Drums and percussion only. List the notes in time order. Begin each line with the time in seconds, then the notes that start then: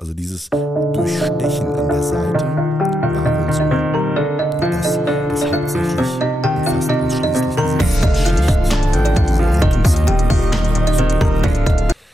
7.80 kick, closed hi-hat, crash
7.91 closed hi-hat
8.03 kick, closed hi-hat
8.14 closed hi-hat
8.26 closed hi-hat
8.37 closed hi-hat
8.48 kick, closed hi-hat
8.71 snare, clap, closed hi-hat
8.83 closed hi-hat
8.93 closed hi-hat
9.05 closed hi-hat
9.16 kick, closed hi-hat
9.28 closed hi-hat
9.62 kick, closed hi-hat
9.73 closed hi-hat
9.85 kick, closed hi-hat
9.96 closed hi-hat
10.08 closed hi-hat
10.19 closed hi-hat
10.30 kick, open hi-hat
10.53 snare, clap, closed hi-hat
10.64 closed hi-hat
10.75 closed hi-hat
10.87 closed hi-hat
10.98 closed hi-hat
11.10 closed hi-hat
11.21 kick
11.44 kick, closed hi-hat
11.55 closed hi-hat
11.66 kick, closed hi-hat
11.78 closed hi-hat